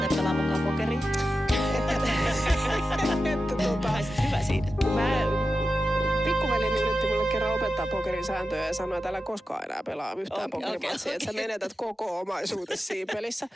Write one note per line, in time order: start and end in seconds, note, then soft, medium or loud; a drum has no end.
0.00 0.11 D#3 medium
0.00 0.14 G#3 medium
0.00 0.14 C4 medium
0.00 0.11 D#4 medium
0.00 0.13 C5 medium
0.10 0.98 D#2 medium
0.10 1.46 D#3 medium
0.10 0.95 G3 medium
0.10 0.95 C#4 medium
0.10 1.47 C#4 medium
0.10 0.96 D#4 medium
0.10 1.02 G4 medium
0.10 0.96 A#4 medium
0.10 0.74 A#4 medium
0.10 snare loud
0.10 closed hi-hat medium
0.55 closed hi-hat soft
1.01 1.46 G1 medium
1.01 1.47 G4 medium
1.01 closed hi-hat medium
1.49 4.14 G#1 medium
1.49 3.00 G#2 medium
1.49 2.43 G#3 medium
1.49 1.57 B3 soft
1.49 4.16 C4 medium
1.49 2.43 D#4 medium
1.49 4.16 D#4 medium
1.49 2.43 G#4 medium
1.49 4.19 G#4 medium
1.49 kick medium
1.49 closed hi-hat medium
1.56 2.46 C4 medium
2.00 closed hi-hat soft
2.50 kick medium
2.50 closed hi-hat medium
3.02 4.09 G#3 medium
3.02 4.09 C4 medium
3.02 4.10 D#4 medium
3.02 4.10 F4 medium
3.02 snare medium
3.59 4.14 D#5 medium
3.59 high tom medium
3.88 mid tom medium
4.18 4.77 G1 medium
4.18 4.77 G#5 medium
4.18 mid tom medium
4.50 floor tom medium
4.78 9.24 G#1 medium
4.78 9.23 C4 medium
4.78 9.21 G4 medium
4.78 kick medium
4.78 crash medium
4.83 9.25 D#4 medium
4.83 9.27 G#4 medium
4.83 9.27 C5 medium
6.76 cross-stick medium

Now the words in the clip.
lähteä pelaamaan munkaan pokeriin. että, että tota, Saisit hyvä siinä. mä, pikkuveljeni yritti mulle kerran opettaa pokerin sääntöjä ja sanoi, että älä koskaan enää pelaa yhtään Okei, pokerimatsia, okei, että sä menetät koko omaisuutesi siinä pelissä.